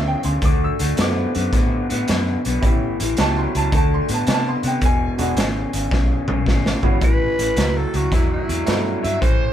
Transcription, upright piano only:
0.08 0.25 G5 medium
0.25 0.42 C6 medium
0.45 0.62 D6 loud
0.64 0.98 E6 medium
0.97 1.82 A3 medium
0.97 1.83 C4 medium
0.97 1.83 E4 medium
0.97 1.83 F#4 medium
0.97 2.06 D6 loud
2.61 2.95 B3 medium
2.61 2.96 C#4 medium
2.61 2.95 E4 medium
2.61 2.96 G4 medium
3.18 3.73 B3 medium
3.18 3.73 C#4 medium
3.18 3.73 E4 medium
3.18 3.73 G4 medium
3.18 3.37 A5 loud
3.38 3.55 C6 medium
3.57 3.74 A5 loud
3.76 3.92 A5 medium
3.94 4.11 C6 loud
4.14 4.30 A5 medium
4.28 4.32 G#5 medium
4.32 4.48 A5 loud
4.48 4.65 C6 loud
4.67 4.84 G5 medium
4.86 5.91 G#5 loud
5.18 5.35 G#3 medium
5.18 5.35 B3 medium
5.18 5.35 D4 medium
5.18 5.36 F#4 medium
6.83 7.00 A2 medium
6.83 7.00 G3 medium
6.83 7.00 B3 medium
6.83 7.00 C#4 medium
6.83 7.00 F#4 medium
8.65 9.00 G3 medium
8.65 9.00 A3 medium
8.65 9.00 B3 medium
8.65 9.00 C#4 medium
8.65 9.00 E4 medium

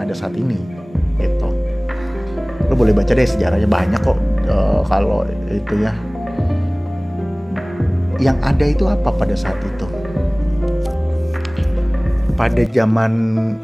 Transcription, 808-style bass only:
0.95 2.57 G#1 loud
2.61 3.33 G#1 loud
3.31 3.99 D#2 loud
4.02 4.48 G#1 loud
4.49 4.72 G#1 loud
4.73 6.35 A#1 loud
6.39 7.76 F2 loud
7.80 8.25 F2 loud
8.28 8.50 F1 loud
8.51 10.12 G#1 loud
10.17 10.89 G#1 loud
10.88 11.55 D#2 loud
11.58 12.04 G#1 loud
12.06 12.28 G#1 loud
12.29 12.66 A#1 loud

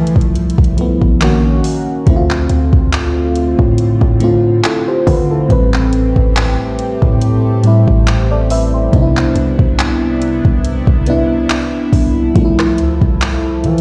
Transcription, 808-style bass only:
0.00 0.15 E3 loud
0.16 0.57 C2 medium
0.58 1.00 C2 loud
1.02 1.62 A#1 loud
2.07 2.48 D2 loud
2.50 2.72 D2 loud
2.73 3.55 D2 loud
3.59 4.00 A2 medium
4.01 4.61 A2 loud
5.07 5.48 D3 loud
5.50 6.13 A1 loud
6.16 6.57 A1 loud
7.02 7.84 A2 loud
7.87 8.89 A1 loud
8.93 9.34 C2 loud
9.36 9.58 C2 loud
9.59 10.41 C2 loud
10.45 10.86 C2 medium
10.87 11.47 C2 loud
11.93 12.34 C2 loud
12.36 12.79 C2 loud
12.78 13.00 D2 loud
13.02 13.65 C2 loud
13.64 13.80 E3 loud

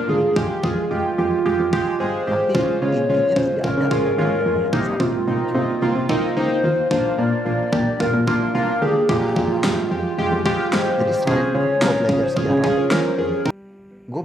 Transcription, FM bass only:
0.09 0.20 D2 medium
0.36 0.47 F1 loud
0.64 0.75 F2 medium
0.91 1.02 F1 loud
1.18 1.29 F2 medium
1.46 1.57 F1 loud
1.59 1.70 F2 loud
1.73 1.84 F1 loud
2.00 2.11 G1 medium
2.27 2.38 G#1 medium
2.55 2.66 C#2 loud
2.82 2.93 C#3 medium
3.09 3.20 C#2 medium
3.36 3.47 C#3 medium
3.64 3.75 C#2 loud
3.77 3.88 C#3 loud
3.91 4.02 C#2 loud
4.18 4.29 D#2 medium
4.46 4.56 F2 medium
4.73 4.84 C2 loud
5.00 5.11 C3 loud
5.27 5.38 C2 loud
5.55 5.66 C3 loud
5.82 5.93 C2 loud
5.96 6.07 C3 medium
6.09 6.20 C2 loud
6.36 6.47 C#2 medium
6.64 6.75 D#2 medium
6.91 7.02 A#1 loud
7.18 7.29 A#2 loud
7.46 7.57 A#1 medium
7.73 7.84 A#2 loud
8.00 8.11 A#1 loud
8.14 8.25 A#2 loud
8.27 8.38 A#1 loud
8.55 8.66 C2 medium
8.82 8.93 D2 medium
9.09 9.20 F1 loud
9.36 9.47 F2 medium
9.64 9.75 F1 loud
9.91 10.02 F2 medium
10.18 10.29 F1 loud
10.32 10.43 F2 loud
10.46 10.57 F1 loud
10.73 10.84 G1 medium
11.00 11.11 G#1 medium
11.27 11.38 C#2 loud
11.55 11.66 C#3 loud
11.82 11.93 C#2 loud
12.09 12.20 C#3 medium
12.37 12.47 C#2 loud
12.50 12.61 C#3 loud
12.64 12.75 C#2 loud
12.91 13.02 D#2 medium
13.18 13.29 F2 medium
13.46 13.51 C2 loud

